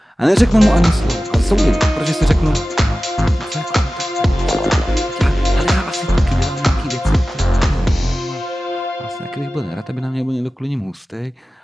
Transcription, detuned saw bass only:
0.37 0.60 F1 medium
0.61 0.98 G#1 medium
1.00 1.08 G#1 loud
1.34 1.70 F#1 medium
2.21 2.29 F1 loud
2.31 2.53 F1 medium
2.79 2.91 G#1 loud
3.18 3.26 G#1 medium
4.24 4.47 F1 loud
4.87 4.95 G#1 loud
5.21 5.57 F#1 medium
6.08 6.16 F1 loud
6.18 6.40 F1 medium
6.66 6.78 G#1 loud
7.05 7.13 G#1 loud
7.39 7.86 F1 loud
7.87 8.10 F1 loud

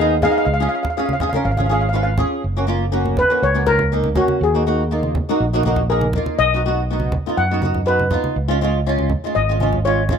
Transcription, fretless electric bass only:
0.00 0.26 D#2 loud
0.46 0.66 C#2 loud
1.45 2.22 G#1 loud
2.44 3.21 F#1 medium
3.42 4.20 C#2 medium
4.41 5.18 D#2 medium
5.40 6.18 A#1 medium
6.39 7.16 B1 medium
7.37 8.15 F#2 medium
8.36 9.14 C#2 medium
9.36 10.13 G#1 medium

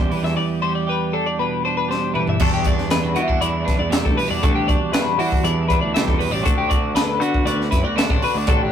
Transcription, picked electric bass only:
0.00 0.10 E2 medium
0.23 0.35 E2 medium
2.41 2.87 E2 loud
2.91 3.18 E2 medium
3.16 3.39 E3 loud
3.41 3.64 E2 loud
3.68 3.78 B1 medium
3.79 4.02 E2 medium
4.06 4.17 D2 medium
4.30 4.42 E2 medium
4.44 4.66 D2 loud
4.92 5.04 E3 medium
5.18 5.30 E3 medium
5.44 5.78 E2 loud
5.81 6.05 D2 medium
6.08 6.31 E2 medium
6.31 6.43 A1 loud
6.46 6.92 D2 loud
6.95 7.20 D2 medium
7.20 7.43 D3 loud
7.45 7.69 D2 loud
7.72 7.82 F#2 medium
7.83 8.06 D2 medium
8.10 8.21 A1 medium
8.35 8.46 D2 medium
8.48 8.71 A1 loud

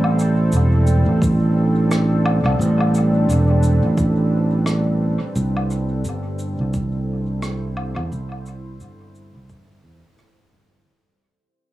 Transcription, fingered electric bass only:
0.00 0.50 A1 loud
0.52 1.03 E1 medium
1.06 2.41 A1 medium
2.44 2.58 C2 medium
2.59 3.26 A1 loud
3.29 3.79 E1 medium
3.83 5.17 A1 medium
5.35 6.02 C2 loud
6.04 6.55 G1 medium
6.59 7.93 C2 medium
7.96 8.10 E2 medium
8.12 8.78 C2 loud
8.80 9.31 G1 loud
9.35 9.49 C2 medium
9.49 9.80 G1 loud
9.84 10.01 E2 loud
10.53 10.84 G1 medium

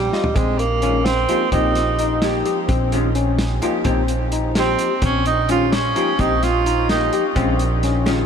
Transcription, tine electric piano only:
0.13 0.26 F4 medium
0.36 0.62 C4 medium
0.83 1.09 C#4 medium
1.29 1.42 F4 medium
1.52 1.78 C4 medium
1.99 2.25 D#4 medium
2.46 2.59 G4 medium
2.69 2.95 C4 medium
3.15 3.42 C#4 medium
3.63 3.76 F4 medium
3.86 4.12 C4 medium
4.33 4.59 D#4 medium
4.79 4.92 G4 medium
5.03 5.29 C4 medium
5.50 5.76 C#4 medium
5.96 6.09 F4 medium
6.20 6.46 C4 medium
6.66 6.93 D#4 medium
7.13 7.26 G4 medium
7.36 7.63 C4 medium
7.84 8.10 C#4 medium

